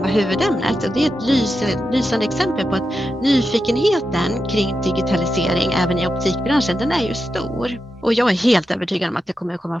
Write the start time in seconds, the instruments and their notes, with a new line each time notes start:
0.00 bass trombone F1, trombone C3, french horn D4, trumpet F4, flugelhorn G#4
0.29 bass trombone F1, trombone C3, french horn C4, flugelhorn G#4
0.62 bass trombone G1, trombone B2, french horn G3, trumpet D4, flugelhorn F4
0.94 bass trombone G1, trombone B2, french horn B3, flugelhorn F4
1.11 french horn C4
1.26 bass trombone C2, trombone G2, french horn B3, trumpet D#4, flugelhorn D#4
1.59 bass trombone C2, trombone G2, flugelhorn D#4
1.92 bass trombone C2, trombone G2, french horn C4, flugelhorn D#4
2.26 bass trombone C2, trombone G2
2.60 bass trombone C2, trombone G2
2.94 bass trombone C2, trombone G2, flugelhorn G4
3.29 bass trombone C2, trombone G2, flugelhorn G#4
3.64 bass trombone C2, trombone G2
4.00 bass trombone C2, trombone G3, french horn C4, flugelhorn C5, trumpet E5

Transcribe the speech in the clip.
var huvudämnet. Och det är ett lysande exempel på att nyfikenheten kring digitalisering även i optikbranschen, den är ju stor. Och jag är helt övertygad om att det kommer att komma